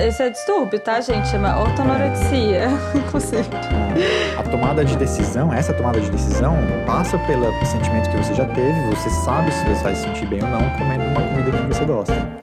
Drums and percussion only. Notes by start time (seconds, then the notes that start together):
1.10 high conga, high timbale
1.28 high conga, high timbale
1.47 high conga
1.65 high conga, low conga, high timbale
1.84 high conga, low conga, high timbale
2.03 high conga
2.22 high conga, high timbale, low timbale
2.40 high conga
2.59 high conga, high timbale
2.78 high conga
2.96 high conga, high timbale
3.15 high conga
3.33 high conga, high timbale
3.52 high conga, high timbale
3.71 high conga, high timbale, low timbale
3.90 high conga
4.08 high conga, high timbale
4.26 high conga, high timbale
4.45 high conga
4.63 high conga, low conga, high timbale
4.82 high conga, low conga, high timbale
5.01 high conga
5.19 high conga, high timbale, low timbale
5.57 high conga, high timbale
5.76 high conga
5.94 high conga, high timbale
6.13 high conga
6.31 high timbale
6.50 high conga, high timbale
6.68 high conga, low timbale
6.87 high conga, low timbale
7.06 high conga, high timbale
7.24 high conga, high timbale
7.43 high conga
7.61 high conga, low conga, high timbale
7.80 high conga, low conga, high timbale
7.99 high conga
8.17 high conga, high timbale
8.36 high conga
8.55 high conga, high timbale
8.73 high conga
8.92 high conga, high timbale
9.11 high conga
9.29 high conga, high timbale
9.47 high conga, high timbale
9.66 high conga, high timbale, low timbale
9.85 high conga
10.04 high conga, high timbale
10.22 high conga, high timbale
10.41 high conga
10.59 high conga, low conga, high timbale
10.78 high conga, low conga, high timbale
10.97 high conga
11.15 high conga, high timbale, low timbale
11.35 high conga
11.52 high conga, high timbale
11.71 high conga, high timbale
12.09 high conga, high timbale